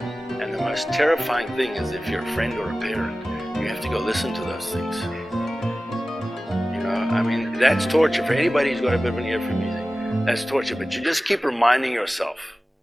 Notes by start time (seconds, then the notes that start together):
Already playing: B3 G4
0.00 B2 B3 D4 G4 B5
0.29 B2 G3 G4 B4 G5
0.56 C3 C4 D#4 F4 G4 D#5
0.61 C3
0.74 D#4
0.88 C3 C4 D#4 F4 G5
1.18 C3 D#4 G4 D#5
1.34 G#4
1.47 C3 C4 D#4 G4 G5
1.63 G#4
1.73 A#3 D#4 F#4
1.78 D#2 F#3 D#4 D#5
2.06 D#2 A#3 F#4 G#4 F#5
2.21 A#4
2.36 D#2 F#3 D#4 C5 D#5
2.51 A#4
2.66 D#2 A#3 F#4 F#5
2.80 G#4
2.95 D#2 F#3 D#4 A#4 D#5
3.25 D#2 A#3 F#4 C5 F#5
3.39 C#5
3.54 D#2 F#3 D#4 C5 D#5
3.69 A#4
3.83 D#2 A#3 F#4 C5 F#5
4.10 C4 F4
4.14 F2 A3 C#5 A5
4.29 C5
4.43 F2 F3 A3 A#4 F5
4.72 F2 A3 C4 A4 A5
5.01 F2 F3 A3 C#5 F5
5.29 A#2 A#3 C#4 F4 C5 C#5
5.47 A#4
5.62 A#2 F3 A#3 C5 F5
5.91 A#2 A#3 C#4 C#5
6.08 D#5
6.21 A#2 F3 A#3 C#5 F5
6.37 G#4
6.46 F#2 A#3 D#4
6.51 F#2 A#3 F#4 D#5
6.80 G#4
6.95 A#4
7.10 A#2 C5
7.24 A#4
7.55 G#4
7.64 A#3 C4 E4
7.69 G2 A#3 C4 A4 E5
7.85 G4
7.99 F4
8.29 C3 A#3 C4 E4 E5
8.75 G4
8.85 A3 C4 F4
8.89 F2 A3 C4 A4 F5
9.51 F#2
10.11 A2
10.72 F#2